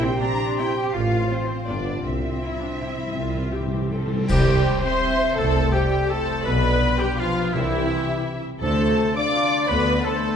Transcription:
Already playing: A#1 A#2 G3 C4 E4 G4 C5 E5 G5
0.03 C4 G4
0.12 C5
0.21 C4 D4 G4 C5 A#5
0.31 G5
0.40 C6
0.49 G5
0.58 C4 E4 G4 C5 G5
0.68 G4
0.77 C4 G4
0.86 A#3
0.94 A1 A2 F4 F5
1.03 C4
1.12 F4
1.21 C5
1.30 C4 F4 C5 F5
1.39 F5
1.49 C4 C6
1.59 F5
1.67 G1 G2 B3 D4 F4 D5 G5
1.77 B3
1.86 F4
1.96 G4
2.03 C2 C3 C4 E5
2.12 C3 C4
2.23 E4
2.27 C3
2.33 C3 G4
2.41 E4 C5 G5
2.50 C3
2.59 C3 D4 G5
2.67 C3
2.72 C3 E5
2.80 C3 E4 C5 G5
2.90 C3 G4
2.98 C3 E4
3.06 C3 G3
3.13 C2 C3 F4
3.17 C2 C3
3.26 C3 C4
3.35 C3 E4
3.42 C3 G4
3.51 C3 G4 C5 G5
3.59 C3
3.63 C3 E5
3.73 C3 G5
3.82 C3 E5
3.90 C3 A4 C5 G5
3.98 C3
4.02 C3 G4
4.11 C3 E4
4.20 C3 G3
4.28 C2 C3 G3 G4 C5 G5, concert bass drum, crash
4.48 C4
4.66 E4
4.81 C4 G4 C5 E5 C6
5.03 E4
5.21 G3
5.36 C2 C3 A3 A4 C5 A5
5.56 C4
5.72 G3 E4 G4 C5 G5
5.93 G4
6.09 A3 E4 A4 C5 A5
6.30 G3
6.44 B1 B2 B3 B4 D5 B5
6.64 D4
6.82 F4
6.99 G3 G4 B4 G5
7.18 F3 F4 B4 F5
7.53 C2 C3 E3 E4 G4 E5
7.70 C4
8.08 G4
8.26 E4
8.44 G3
8.59 D2 D3 A3 A4 C5 A5
8.78 D4
8.97 F4
9.16 D4 A4 D5 F5 D6
9.34 F4
9.52 A3
9.68 D2 D3 B3 B4 D5 B5
9.86 D4
9.97 B5
10.04 A3 F4 A4 C5 A5
10.23 A4

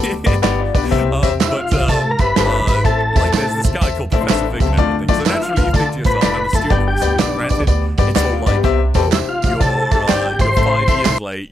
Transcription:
Already playing: D2 B3 G4 A4
0.26 G2 B3 G4 D5, kick, closed hi-hat, tambourine
0.42 G1 B3 G4 D5, snare, clap, closed hi-hat, tambourine
0.59 F4 D5
0.75 B1 B3 D4 G4 B4 D5, kick, closed hi-hat, tambourine
0.83 B3 G4
0.91 C2 C3 C4 G4 E5, kick, closed hi-hat
1.23 E2 C4 G4 E5, kick, closed hi-hat, tambourine
1.40 C4 E4 G4 E5, snare, clap, closed hi-hat, tambourine
1.57 F4
1.71 C2 C4 G4 E5, kick, closed hi-hat, tambourine
1.80 C2
1.88 C3 C4 G4 A4 E5, kick, closed hi-hat, tambourine
2.11 A#4
2.19 G1 C4 G4 B4 E5, kick, closed hi-hat, tambourine
2.36 G1 C4 G4 A4, snare, clap, closed hi-hat, tambourine
2.67 G#1 C4 G4 B4 E5, kick, closed hi-hat, tambourine
2.84 A1 A2 C4 A4 E5, kick, closed hi-hat, tambourine
3.16 E2 C4 A4 E5, kick, closed hi-hat, tambourine
3.25 snare
3.33 A2 C4 A4 E5, snare, clap, closed hi-hat, tambourine
3.64 E2 C4 A4 E5, kick, closed hi-hat, tambourine
3.81 E2 C4 A4 E5, kick, closed hi-hat, tambourine
4.12 A2 C4 A4 D5 E5, kick, snare, closed hi-hat
4.21 E4 C5
4.29 A1 C4 D4 A4 B4 E5, snare, clap, closed hi-hat, tambourine
4.45 C4 A4
4.60 C#2 B3 C4 G4 A4 E5, kick, closed hi-hat, tambourine
4.69 C4 A4
4.77 D2 D3 A3 F4 D5, kick, closed hi-hat
5.08 F2 A3 F4 D5, kick, closed hi-hat, tambourine
5.18 snare
5.25 A3 E4 F4 B4, snare, clap, closed hi-hat, tambourine
5.42 F4
5.56 D2 A3 F4 B4, kick, closed hi-hat, tambourine
5.66 D2
5.73 D3 A3 F4 A4 D5, kick, closed hi-hat, tambourine
6.04 A1 A3 F4 B4 C5, kick, snare, closed hi-hat
6.22 F1 A3 F4 D5, snare, clap, closed hi-hat, tambourine
6.53 F#1 A3 F4 A4 E5, kick, closed hi-hat, tambourine
6.70 G1 G2 B3 G4 D5, kick, closed hi-hat
6.88 G4
7.01 D2 B3 G4 D5, closed hi-hat, tambourine
7.18 B1 B3 D4 G4 D5, snare, clap, closed hi-hat, tambourine
7.49 B3 G4 D5, kick, closed hi-hat, tambourine
7.60 D2
7.67 D2 B3 G4 D5, kick, closed hi-hat, tambourine
7.98 G2 B3 G4 D5, kick, snare, closed hi-hat, tambourine
8.15 D2 B3 G4 D5, snare, clap, closed hi-hat, tambourine
8.32 F4 D5
8.46 G2 B3 D4 G4 B4 D5, kick, closed hi-hat, tambourine
8.56 B3 G4
8.64 C2 C3 C4 G4 E5, kick, closed hi-hat
8.94 E2 C4 G4 A4, kick, closed hi-hat, tambourine
9.12 C4 E4 G4 E5, snare, clap, closed hi-hat, tambourine
9.29 F4
9.42 C2 C4 G4 E5, kick, closed hi-hat, tambourine
9.53 C2
9.60 C3 C4 G4 A4 D5, kick, closed hi-hat, tambourine
9.91 G1 C4 G4 E5, kick, closed hi-hat, tambourine
10.08 G1 C4 G4 D5, snare, clap, closed hi-hat, tambourine
10.39 G#1 C4 G4 C5 E5, kick, closed hi-hat, tambourine
10.56 A1 A2 C4 A4 E5, kick, closed hi-hat, tambourine
10.88 E2 C4 A4 E5, kick, closed hi-hat, tambourine
11.05 C2 C4 A4 E5, snare, clap, closed hi-hat, tambourine

